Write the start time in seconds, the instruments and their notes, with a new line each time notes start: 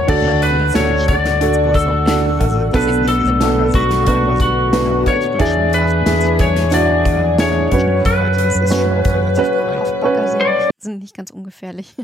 Already playing: grand piano C#4 F#4 A#4
0.07 fingered electric bass D2, string section D3 A3 F#4, grand piano D3 D4 F#4 A4, lead electric guitar D5, kick, crash
0.42 lead electric guitar B4, closed hi-hat
0.74 fingered electric bass D2, grand piano D4 F#4 A4, lead electric guitar C#5, snare, closed hi-hat
1.08 lead electric guitar D5, kick, closed hi-hat
1.25 snare, closed hi-hat
1.40 grand piano D4 F#4 A4, closed hi-hat
1.74 lead electric guitar A4, kick, closed hi-hat
2.07 grand piano D4 F#4 A4, snare, closed hi-hat
2.41 fingered electric bass A1, kick, closed hi-hat
2.73 fingered electric bass B1, grand piano B2 B3 D4 A4, string section B3, lead electric guitar B4, kick, closed hi-hat
3.08 lead electric guitar A4, closed hi-hat
3.24 fingered electric bass B1
3.40 grand piano B3 D4 A4, snare, closed hi-hat
3.74 fingered electric bass B1, lead electric guitar F#4, kick, closed hi-hat
3.90 snare, closed hi-hat
4.06 grand piano B3 D4 B4, lead electric guitar F#4, kick, closed hi-hat
4.40 lead electric guitar F#4, kick, closed hi-hat
4.72 grand piano B3 D4 B4, snare, closed hi-hat
5.06 lead electric guitar C#5, kick, closed hi-hat
5.39 fingered electric bass E2, string section E3 D4 G#4, grand piano E3 D4 E4 G#4, lead electric guitar D5, kick, closed hi-hat
5.73 lead electric guitar B4, closed hi-hat
6.05 fingered electric bass E2, grand piano D4 E4 G#4, snare, closed hi-hat
6.39 lead electric guitar C#5, kick, closed hi-hat
6.56 snare, closed hi-hat
6.71 grand piano D4 E4 F#4, lead electric guitar D5, closed hi-hat
7.05 kick, closed hi-hat
7.38 grand piano D4 E4 G#4, lead electric guitar C#5, snare, closed hi-hat
7.71 fingered electric bass F#2, string section C#3 F#3 B4, grand piano C#4 F#4 B4, kick, closed hi-hat
8.05 fingered electric bass F#2, lead electric guitar B4, kick, closed hi-hat
8.38 closed hi-hat
8.55 fingered electric bass F#2
8.70 grand piano C#4 F#4 B4, snare, closed hi-hat
9.05 fingered electric bass F#2, kick, closed hi-hat
9.37 grand piano C#4 F#4 B4
10.04 grand piano C#4 F#4 B4
10.41 lead electric guitar D5